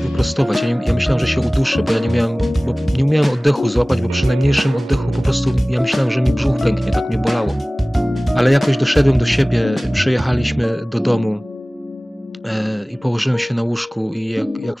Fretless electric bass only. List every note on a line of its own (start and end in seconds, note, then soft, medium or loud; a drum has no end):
0.00 0.30 D#2 medium
0.40 muted fretless electric bass stroke soft
0.88 1.03 F2 medium
1.07 1.23 D#3 medium
1.21 1.49 D#2 medium
1.75 1.86 D#2 medium
2.07 2.19 F2 medium
2.40 2.53 D2 medium
2.56 2.99 D#2 loud
3.08 muted fretless electric bass stroke soft
3.90 4.18 F2 medium
4.43 4.55 C#2 medium
4.92 5.20 A#1 medium
5.26 5.69 B1 loud
5.79 muted fretless electric bass stroke soft
6.26 6.42 C#2 medium
6.46 6.58 B2 medium
6.61 6.88 B1 medium
7.12 7.25 B1 medium
7.46 7.58 C#2 medium
7.79 7.92 A1 medium
7.95 8.38 A#1 loud
8.48 muted fretless electric bass stroke soft
8.96 9.12 B1 medium
9.15 9.27 A#2 medium
9.30 9.58 A#1 medium
9.84 9.95 B1 medium
10.31 10.59 D2 medium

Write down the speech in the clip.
wyprostować. Ja, nie, ja myślałem, że się uduszę, bo ja nie miałem, bo nie umiałem oddechu złapać, bo przy najmniejszym oddechu po prostu ja myślałem, że mi brzuch pęknie, tak mnie bolało. Ale jakoś doszedłem do siebie, przyjechaliśmy do domu, i położyłem się na łóżku i jak, jak